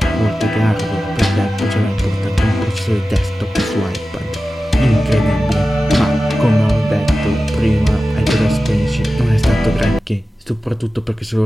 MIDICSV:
0, 0, Header, 1, 6, 480
1, 0, Start_track
1, 0, Tempo, 785340
1, 16, Time_signature, 12, 3, 24, 8
1, 6104, End_track
2, 0, Start_track
2, 0, Title_t, "Tonewheel organ"
2, 0, Program_c, 0, 16
2, 8, Note_on_c, 0, 52, 50
2, 20, Note_on_c, 0, 71, 43
2, 23, Note_on_c, 0, 62, 57
2, 24, Note_on_c, 0, 76, 89
2, 254, Note_off_c, 0, 76, 0
2, 258, Note_on_c, 0, 79, 86
2, 482, Note_on_c, 0, 78, 76
2, 491, Note_off_c, 0, 79, 0
2, 506, Note_on_c, 0, 79, 103
2, 508, Note_off_c, 0, 78, 0
2, 709, Note_off_c, 0, 52, 0
2, 715, Note_off_c, 0, 71, 0
2, 716, Note_off_c, 0, 62, 0
2, 968, Note_off_c, 0, 79, 0
2, 1223, Note_on_c, 0, 52, 47
2, 1226, Note_on_c, 0, 62, 50
2, 1226, Note_on_c, 0, 71, 39
2, 1437, Note_off_c, 0, 52, 0
2, 1439, Note_off_c, 0, 62, 0
2, 1439, Note_off_c, 0, 71, 0
2, 2178, Note_on_c, 0, 69, 113
2, 2411, Note_off_c, 0, 69, 0
2, 2417, Note_on_c, 0, 71, 85
2, 2651, Note_off_c, 0, 71, 0
2, 2664, Note_on_c, 0, 74, 95
2, 2894, Note_off_c, 0, 74, 0
2, 2911, Note_on_c, 0, 50, 57
2, 2920, Note_on_c, 0, 57, 52
2, 2920, Note_on_c, 0, 75, 99
2, 2923, Note_on_c, 0, 74, 60
2, 3142, Note_off_c, 0, 75, 0
2, 3159, Note_on_c, 0, 81, 98
2, 3358, Note_on_c, 0, 77, 75
2, 3382, Note_off_c, 0, 81, 0
2, 3385, Note_off_c, 0, 77, 0
2, 3390, Note_on_c, 0, 78, 112
2, 3849, Note_off_c, 0, 78, 0
2, 4311, Note_off_c, 0, 74, 0
2, 4319, Note_on_c, 0, 74, 65
2, 4345, Note_off_c, 0, 74, 0
2, 4346, Note_on_c, 0, 75, 111
2, 4574, Note_off_c, 0, 75, 0
2, 4577, Note_on_c, 0, 71, 96
2, 4809, Note_off_c, 0, 71, 0
2, 4817, Note_on_c, 0, 69, 103
2, 5049, Note_off_c, 0, 69, 0
2, 5069, Note_on_c, 0, 75, 109
2, 5295, Note_off_c, 0, 75, 0
2, 5307, Note_on_c, 0, 71, 97
2, 5534, Note_off_c, 0, 71, 0
2, 5545, Note_on_c, 0, 69, 102
2, 5756, Note_off_c, 0, 50, 0
2, 5761, Note_off_c, 0, 57, 0
2, 5769, Note_on_c, 0, 73, 80
2, 5772, Note_off_c, 0, 69, 0
2, 5792, Note_on_c, 0, 52, 59
2, 5793, Note_off_c, 0, 73, 0
2, 5793, Note_on_c, 0, 55, 57
2, 5797, Note_on_c, 0, 59, 61
2, 5799, Note_on_c, 0, 74, 100
2, 6019, Note_off_c, 0, 74, 0
2, 6032, Note_on_c, 0, 71, 104
2, 6102, Note_off_c, 0, 52, 0
2, 6103, Note_off_c, 0, 55, 0
2, 6104, Note_off_c, 0, 59, 0
2, 6104, Note_off_c, 0, 71, 0
2, 6104, End_track
3, 0, Start_track
3, 0, Title_t, "Saxophone section"
3, 0, Program_c, 1, 65
3, 0, Note_on_c, 1, 64, 63
3, 9, Note_on_c, 1, 71, 81
3, 12, Note_on_c, 1, 60, 71
3, 2871, Note_off_c, 1, 71, 0
3, 2872, Note_off_c, 1, 60, 0
3, 2876, Note_off_c, 1, 64, 0
3, 2887, Note_on_c, 1, 62, 74
3, 2891, Note_on_c, 1, 69, 77
3, 4319, Note_off_c, 1, 69, 0
3, 4323, Note_on_c, 1, 71, 83
3, 5648, Note_off_c, 1, 62, 0
3, 5648, Note_off_c, 1, 71, 0
3, 5752, Note_on_c, 1, 64, 73
3, 5756, Note_on_c, 1, 67, 86
3, 5763, Note_on_c, 1, 59, 80
3, 6104, Note_off_c, 1, 59, 0
3, 6104, Note_off_c, 1, 64, 0
3, 6104, Note_off_c, 1, 67, 0
3, 6104, End_track
4, 0, Start_track
4, 0, Title_t, "Clean electric guitar"
4, 0, Program_c, 2, 27
4, 10, Note_on_c, 2, 48, 62
4, 13, Note_on_c, 2, 55, 80
4, 18, Note_on_c, 2, 59, 82
4, 22, Note_on_c, 2, 64, 74
4, 157, Note_off_c, 2, 48, 0
4, 159, Note_off_c, 2, 55, 0
4, 161, Note_off_c, 2, 59, 0
4, 163, Note_off_c, 2, 64, 0
4, 249, Note_on_c, 2, 64, 56
4, 258, Note_on_c, 2, 59, 48
4, 265, Note_on_c, 2, 55, 38
4, 397, Note_off_c, 2, 64, 0
4, 402, Note_off_c, 2, 59, 0
4, 405, Note_off_c, 2, 55, 0
4, 733, Note_on_c, 2, 64, 42
4, 740, Note_on_c, 2, 59, 48
4, 749, Note_on_c, 2, 55, 40
4, 880, Note_off_c, 2, 64, 0
4, 883, Note_off_c, 2, 59, 0
4, 887, Note_off_c, 2, 55, 0
4, 974, Note_on_c, 2, 48, 55
4, 982, Note_on_c, 2, 55, 53
4, 987, Note_on_c, 2, 59, 59
4, 993, Note_on_c, 2, 64, 67
4, 1120, Note_off_c, 2, 48, 0
4, 1124, Note_off_c, 2, 55, 0
4, 1127, Note_off_c, 2, 59, 0
4, 1129, Note_off_c, 2, 64, 0
4, 1453, Note_on_c, 2, 48, 78
4, 1457, Note_on_c, 2, 55, 86
4, 1460, Note_on_c, 2, 59, 101
4, 1463, Note_on_c, 2, 64, 94
4, 1600, Note_off_c, 2, 48, 0
4, 1602, Note_off_c, 2, 55, 0
4, 1603, Note_off_c, 2, 59, 0
4, 1605, Note_off_c, 2, 64, 0
4, 2170, Note_on_c, 2, 64, 53
4, 2184, Note_on_c, 2, 59, 52
4, 2191, Note_on_c, 2, 55, 50
4, 2319, Note_off_c, 2, 64, 0
4, 2325, Note_off_c, 2, 59, 0
4, 2329, Note_off_c, 2, 55, 0
4, 2891, Note_on_c, 2, 47, 83
4, 2895, Note_on_c, 2, 57, 78
4, 2898, Note_on_c, 2, 62, 83
4, 2904, Note_on_c, 2, 63, 93
4, 3039, Note_off_c, 2, 47, 0
4, 3041, Note_off_c, 2, 57, 0
4, 3042, Note_off_c, 2, 62, 0
4, 3045, Note_off_c, 2, 63, 0
4, 3130, Note_on_c, 2, 63, 53
4, 3135, Note_on_c, 2, 62, 47
4, 3148, Note_on_c, 2, 57, 47
4, 3278, Note_off_c, 2, 63, 0
4, 3281, Note_off_c, 2, 62, 0
4, 3287, Note_off_c, 2, 57, 0
4, 3604, Note_on_c, 2, 63, 45
4, 3616, Note_on_c, 2, 62, 45
4, 3622, Note_on_c, 2, 57, 42
4, 3755, Note_off_c, 2, 63, 0
4, 3761, Note_off_c, 2, 62, 0
4, 3764, Note_off_c, 2, 57, 0
4, 3848, Note_on_c, 2, 47, 59
4, 3854, Note_on_c, 2, 57, 67
4, 3861, Note_on_c, 2, 62, 69
4, 3867, Note_on_c, 2, 63, 71
4, 3997, Note_off_c, 2, 47, 0
4, 4000, Note_off_c, 2, 57, 0
4, 4003, Note_off_c, 2, 62, 0
4, 4006, Note_off_c, 2, 63, 0
4, 4330, Note_on_c, 2, 47, 79
4, 4335, Note_on_c, 2, 57, 79
4, 4338, Note_on_c, 2, 62, 84
4, 4342, Note_on_c, 2, 63, 86
4, 4478, Note_off_c, 2, 47, 0
4, 4480, Note_off_c, 2, 57, 0
4, 4482, Note_off_c, 2, 62, 0
4, 4483, Note_off_c, 2, 63, 0
4, 5053, Note_on_c, 2, 63, 65
4, 5064, Note_on_c, 2, 62, 51
4, 5070, Note_on_c, 2, 57, 46
4, 5198, Note_off_c, 2, 63, 0
4, 5204, Note_off_c, 2, 62, 0
4, 5207, Note_off_c, 2, 57, 0
4, 5770, Note_on_c, 2, 52, 77
4, 5777, Note_on_c, 2, 55, 73
4, 5781, Note_on_c, 2, 64, 88
4, 5782, Note_on_c, 2, 59, 87
4, 5916, Note_off_c, 2, 52, 0
4, 5919, Note_off_c, 2, 55, 0
4, 5921, Note_off_c, 2, 64, 0
4, 5922, Note_off_c, 2, 59, 0
4, 6009, Note_on_c, 2, 64, 62
4, 6017, Note_on_c, 2, 59, 44
4, 6027, Note_on_c, 2, 55, 47
4, 6104, Note_off_c, 2, 55, 0
4, 6104, Note_off_c, 2, 59, 0
4, 6104, Note_off_c, 2, 64, 0
4, 6104, End_track
5, 0, Start_track
5, 0, Title_t, "Upright bass"
5, 0, Program_c, 3, 32
5, 12, Note_on_c, 3, 40, 73
5, 713, Note_off_c, 3, 40, 0
5, 737, Note_on_c, 3, 43, 81
5, 1437, Note_off_c, 3, 43, 0
5, 1452, Note_on_c, 3, 42, 91
5, 2154, Note_off_c, 3, 42, 0
5, 2179, Note_on_c, 3, 40, 78
5, 2877, Note_off_c, 3, 40, 0
5, 2892, Note_on_c, 3, 35, 86
5, 3593, Note_off_c, 3, 35, 0
5, 3620, Note_on_c, 3, 39, 80
5, 4316, Note_off_c, 3, 39, 0
5, 4332, Note_on_c, 3, 38, 89
5, 5032, Note_off_c, 3, 38, 0
5, 5054, Note_on_c, 3, 35, 85
5, 5752, Note_off_c, 3, 35, 0
5, 5772, Note_on_c, 3, 28, 92
5, 6104, Note_off_c, 3, 28, 0
5, 6104, End_track
6, 0, Start_track
6, 0, Title_t, "Drums"
6, 8, Note_on_c, 9, 51, 81
6, 10, Note_on_c, 9, 36, 112
6, 69, Note_off_c, 9, 51, 0
6, 71, Note_off_c, 9, 36, 0
6, 250, Note_on_c, 9, 51, 56
6, 311, Note_off_c, 9, 51, 0
6, 485, Note_on_c, 9, 51, 66
6, 546, Note_off_c, 9, 51, 0
6, 728, Note_on_c, 9, 51, 82
6, 744, Note_on_c, 9, 38, 108
6, 789, Note_off_c, 9, 51, 0
6, 805, Note_off_c, 9, 38, 0
6, 968, Note_on_c, 9, 51, 57
6, 1029, Note_off_c, 9, 51, 0
6, 1212, Note_on_c, 9, 36, 60
6, 1218, Note_on_c, 9, 51, 55
6, 1273, Note_off_c, 9, 36, 0
6, 1279, Note_off_c, 9, 51, 0
6, 1453, Note_on_c, 9, 36, 121
6, 1453, Note_on_c, 9, 51, 94
6, 1514, Note_off_c, 9, 36, 0
6, 1514, Note_off_c, 9, 51, 0
6, 1695, Note_on_c, 9, 51, 60
6, 1757, Note_off_c, 9, 51, 0
6, 1931, Note_on_c, 9, 51, 61
6, 1932, Note_on_c, 9, 36, 82
6, 1992, Note_off_c, 9, 51, 0
6, 1993, Note_off_c, 9, 36, 0
6, 2172, Note_on_c, 9, 51, 89
6, 2188, Note_on_c, 9, 38, 117
6, 2233, Note_off_c, 9, 51, 0
6, 2249, Note_off_c, 9, 38, 0
6, 2413, Note_on_c, 9, 51, 65
6, 2474, Note_off_c, 9, 51, 0
6, 2651, Note_on_c, 9, 51, 65
6, 2712, Note_off_c, 9, 51, 0
6, 2889, Note_on_c, 9, 51, 89
6, 2892, Note_on_c, 9, 36, 116
6, 2950, Note_off_c, 9, 51, 0
6, 2953, Note_off_c, 9, 36, 0
6, 3130, Note_on_c, 9, 51, 52
6, 3191, Note_off_c, 9, 51, 0
6, 3372, Note_on_c, 9, 51, 61
6, 3433, Note_off_c, 9, 51, 0
6, 3610, Note_on_c, 9, 51, 81
6, 3626, Note_on_c, 9, 38, 121
6, 3671, Note_off_c, 9, 51, 0
6, 3687, Note_off_c, 9, 38, 0
6, 3853, Note_on_c, 9, 51, 56
6, 3915, Note_off_c, 9, 51, 0
6, 4091, Note_on_c, 9, 36, 65
6, 4091, Note_on_c, 9, 51, 45
6, 4152, Note_off_c, 9, 51, 0
6, 4153, Note_off_c, 9, 36, 0
6, 4328, Note_on_c, 9, 51, 85
6, 4332, Note_on_c, 9, 36, 113
6, 4389, Note_off_c, 9, 51, 0
6, 4393, Note_off_c, 9, 36, 0
6, 4571, Note_on_c, 9, 51, 59
6, 4633, Note_off_c, 9, 51, 0
6, 4807, Note_on_c, 9, 51, 61
6, 4811, Note_on_c, 9, 36, 86
6, 4868, Note_off_c, 9, 51, 0
6, 4872, Note_off_c, 9, 36, 0
6, 5052, Note_on_c, 9, 51, 91
6, 5068, Note_on_c, 9, 38, 116
6, 5113, Note_off_c, 9, 51, 0
6, 5129, Note_off_c, 9, 38, 0
6, 5291, Note_on_c, 9, 51, 64
6, 5352, Note_off_c, 9, 51, 0
6, 5528, Note_on_c, 9, 51, 65
6, 5589, Note_off_c, 9, 51, 0
6, 5766, Note_on_c, 9, 51, 90
6, 5769, Note_on_c, 9, 36, 113
6, 5827, Note_off_c, 9, 51, 0
6, 5830, Note_off_c, 9, 36, 0
6, 6006, Note_on_c, 9, 51, 53
6, 6067, Note_off_c, 9, 51, 0
6, 6104, End_track
0, 0, End_of_file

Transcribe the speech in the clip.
oltre che hardware perché Apple ci aveva portato un processore desktop su iPad. Incredibile. Ma come ho detto prima iPadOS 15 non è stato granché soprattutto perché se lo